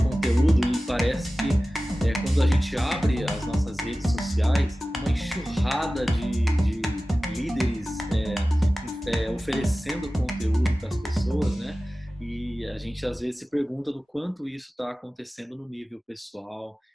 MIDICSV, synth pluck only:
0, 0, Header, 1, 2, 480
1, 0, Start_track
1, 0, Key_signature, -2, "minor"
1, 0, Tempo, 508475
1, 1418, Time_signature, 4, 2, 24, 8
1, 13329, End_track
2, 0, Start_track
2, 0, Title_t, "Synth pluck"
2, 0, Program_c, 0, 84
2, 0, Note_on_c, 0, 57, 84
2, 97, Note_off_c, 0, 57, 0
2, 110, Note_on_c, 0, 55, 75
2, 212, Note_off_c, 0, 55, 0
2, 350, Note_on_c, 0, 62, 77
2, 447, Note_off_c, 0, 62, 0
2, 459, Note_on_c, 0, 55, 85
2, 530, Note_off_c, 0, 55, 0
2, 698, Note_on_c, 0, 62, 76
2, 824, Note_off_c, 0, 62, 0
2, 938, Note_on_c, 0, 57, 81
2, 1057, Note_off_c, 0, 57, 0
2, 1070, Note_on_c, 0, 53, 76
2, 1172, Note_off_c, 0, 53, 0
2, 1310, Note_on_c, 0, 57, 78
2, 1407, Note_off_c, 0, 57, 0
2, 1416, Note_on_c, 0, 55, 83
2, 1489, Note_off_c, 0, 55, 0
2, 1656, Note_on_c, 0, 62, 95
2, 1783, Note_off_c, 0, 62, 0
2, 1897, Note_on_c, 0, 57, 83
2, 2017, Note_off_c, 0, 57, 0
2, 2029, Note_on_c, 0, 55, 75
2, 2132, Note_off_c, 0, 55, 0
2, 2270, Note_on_c, 0, 62, 77
2, 2367, Note_off_c, 0, 62, 0
2, 2377, Note_on_c, 0, 55, 85
2, 2449, Note_off_c, 0, 55, 0
2, 2617, Note_on_c, 0, 60, 81
2, 2744, Note_off_c, 0, 60, 0
2, 2857, Note_on_c, 0, 57, 101
2, 2983, Note_off_c, 0, 57, 0
2, 2990, Note_on_c, 0, 50, 99
2, 3087, Note_off_c, 0, 50, 0
2, 3231, Note_on_c, 0, 62, 78
2, 3333, Note_off_c, 0, 62, 0
2, 3339, Note_on_c, 0, 55, 85
2, 3410, Note_off_c, 0, 55, 0
2, 3579, Note_on_c, 0, 62, 97
2, 3704, Note_off_c, 0, 62, 0
2, 3820, Note_on_c, 0, 58, 78
2, 3938, Note_off_c, 0, 58, 0
2, 3952, Note_on_c, 0, 55, 75
2, 4053, Note_off_c, 0, 55, 0
2, 4192, Note_on_c, 0, 62, 76
2, 4288, Note_off_c, 0, 62, 0
2, 4299, Note_on_c, 0, 55, 77
2, 4370, Note_off_c, 0, 55, 0
2, 4540, Note_on_c, 0, 62, 79
2, 4665, Note_off_c, 0, 62, 0
2, 4779, Note_on_c, 0, 58, 80
2, 4898, Note_off_c, 0, 58, 0
2, 4913, Note_on_c, 0, 53, 74
2, 5014, Note_off_c, 0, 53, 0
2, 5154, Note_on_c, 0, 58, 73
2, 5249, Note_off_c, 0, 58, 0
2, 5260, Note_on_c, 0, 55, 84
2, 5330, Note_off_c, 0, 55, 0
2, 5499, Note_on_c, 0, 62, 97
2, 5624, Note_off_c, 0, 62, 0
2, 5738, Note_on_c, 0, 58, 77
2, 5857, Note_off_c, 0, 58, 0
2, 5872, Note_on_c, 0, 55, 71
2, 5973, Note_off_c, 0, 55, 0
2, 6113, Note_on_c, 0, 62, 75
2, 6208, Note_off_c, 0, 62, 0
2, 6219, Note_on_c, 0, 55, 80
2, 6290, Note_off_c, 0, 55, 0
2, 6460, Note_on_c, 0, 62, 75
2, 6585, Note_off_c, 0, 62, 0
2, 6700, Note_on_c, 0, 58, 78
2, 6818, Note_off_c, 0, 58, 0
2, 6832, Note_on_c, 0, 53, 75
2, 6933, Note_off_c, 0, 53, 0
2, 7071, Note_on_c, 0, 58, 75
2, 7168, Note_off_c, 0, 58, 0
2, 7179, Note_on_c, 0, 55, 82
2, 7250, Note_off_c, 0, 55, 0
2, 7420, Note_on_c, 0, 62, 93
2, 7545, Note_off_c, 0, 62, 0
2, 7661, Note_on_c, 0, 57, 76
2, 7779, Note_off_c, 0, 57, 0
2, 7792, Note_on_c, 0, 55, 73
2, 7893, Note_off_c, 0, 55, 0
2, 8031, Note_on_c, 0, 62, 73
2, 8128, Note_off_c, 0, 62, 0
2, 8140, Note_on_c, 0, 55, 81
2, 8210, Note_off_c, 0, 55, 0
2, 8379, Note_on_c, 0, 62, 76
2, 8504, Note_off_c, 0, 62, 0
2, 8619, Note_on_c, 0, 57, 80
2, 8738, Note_off_c, 0, 57, 0
2, 8751, Note_on_c, 0, 53, 75
2, 8853, Note_off_c, 0, 53, 0
2, 8991, Note_on_c, 0, 57, 73
2, 9087, Note_off_c, 0, 57, 0
2, 9099, Note_on_c, 0, 55, 79
2, 9170, Note_off_c, 0, 55, 0
2, 9340, Note_on_c, 0, 62, 90
2, 9465, Note_off_c, 0, 62, 0
2, 9579, Note_on_c, 0, 57, 74
2, 9698, Note_off_c, 0, 57, 0
2, 9712, Note_on_c, 0, 55, 67
2, 9813, Note_off_c, 0, 55, 0
2, 9952, Note_on_c, 0, 62, 71
2, 10048, Note_off_c, 0, 62, 0
2, 10059, Note_on_c, 0, 55, 76
2, 10130, Note_off_c, 0, 55, 0
2, 10300, Note_on_c, 0, 65, 73
2, 10425, Note_off_c, 0, 65, 0
2, 10538, Note_on_c, 0, 55, 76
2, 10657, Note_off_c, 0, 55, 0
2, 10670, Note_on_c, 0, 53, 93
2, 10767, Note_off_c, 0, 53, 0
2, 10779, Note_on_c, 0, 55, 89
2, 11225, Note_off_c, 0, 55, 0
2, 13329, End_track
0, 0, End_of_file